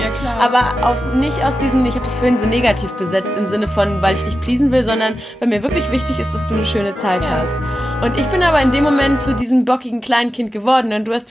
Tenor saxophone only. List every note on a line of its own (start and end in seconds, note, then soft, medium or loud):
0.00 0.37 C#4 medium
0.36 0.79 B3 medium
0.77 1.62 A#3 loud
1.60 2.42 G#3 medium
2.84 3.63 B3 medium
3.62 3.68 E4 medium
3.66 4.48 D#4 loud
5.74 6.57 D#4 loud
6.56 6.95 C#4 medium
6.95 7.56 B3 loud
7.61 8.21 B3 loud
8.20 8.63 C#4 medium
8.62 9.42 B3 loud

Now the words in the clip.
Ja, klar. Aber aus, nicht aus diesem, ich habe das vorhin so negativ besetzt, im Sinne von, weil ich dich pleasen will, sondern weil mir wirklich wichtig ist, dass du eine schöne Zeit Ja. hast. Und ich bin aber in dem Moment zu diesem bockigen Kleinkind geworden und du hast